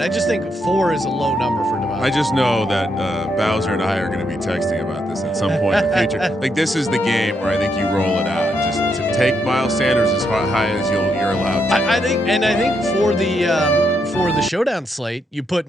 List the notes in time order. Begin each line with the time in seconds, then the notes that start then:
0.06 F2 G2 D5
0.26 A3 D4 F4
0.44 A3 D4 F4
0.61 C2 A5
0.84 A3 D4 F4
1.00 A3 D4 F4 G5
1.19 F2 A5
1.37 A3 D4 F4 A#5
1.56 A3 D4 F4 A5
1.74 C2 G5
1.96 C4 D4 G4
2.13 C4 D4 G4 A#5
2.32 G1 A5
2.51 C4 D4 G4 G5
2.66 C4 D4 G4 F5
2.88 C2 G5
3.08 C4 D4 G4
3.26 C4 D4 G4 D5
3.43 F2 A4
3.63 A3 F4 G4
3.81 A3 F4 G4 A#4
3.99 C2 C5
4.21 A3 F4 G4
4.39 A3 F4 G4 E5
4.56 F2 D5
4.77 A3 F4 G4 C5
4.95 A3 F4 G4 E5
5.07 E5
5.15 G2 D5
5.35 A#3 G4 A4
5.54 A#3 G4 A4
5.72 D2
5.92 A#3 G4 A4
6.11 A#3 G4 A4
6.29 G2
6.50 A#3 G4 A4
6.66 A#3 G4 A4
6.83 G2 A#4
7.06 A#3 D4 G4
7.23 A#3 D4 G4 C5
7.34 C5 E5
7.41 D2 D5
7.61 A#3 D4 G4
7.79 A#3 D4 G4 F5
7.98 G2 E5
8.16 A#3 D4 G4
8.35 A#3 D4 G4 D5
8.52 D2 F5
8.74 A3 D4 F4 F5
8.91 A3 D4 F4 E5
9.02 E5
9.08 A1 D5
9.30 A3 D4 F4
9.47 A3 D4 F4 C5
9.62 D2 D5
9.84 A3 D4 F4
10.02 A3 D4 F4
10.20 C2 A#4
10.40 G3 C4 E4
10.58 G3 C4 E4 C5
10.76 G1 D5
10.96 G3 C4 E4
11.14 G3 C4 E4 F5
11.24 F5
11.31 C2 E5
11.52 G3 C4 E4
11.69 G3 C4 E4 D5
11.87 F2 C5
12.07 A3 C4 F4
12.26 A3 C4 F4 G5
12.44 C2 F5
12.64 A3 C4 F4
12.82 A3 C4 F4 D5
12.98 F2 C5
13.17 A3 C4 F4 D5
13.22 C5
13.36 A3 C4 F4 A#4 C5
13.40 C5
13.56 F2 G2 D5
13.77 A3 D4 F4
13.96 A3 D4 F4
14.12 C2 A5
14.33 A3 D4 F4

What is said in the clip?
I just think four is a low number for Devonta. I just know that uh, Bowser and I are going to be texting about this at some point in the future. Like this is the game where I think you roll it out and just t- take Miles Sanders as high as you'll you're allowed to. I, I think, and I think for the um, for the showdown slate, you put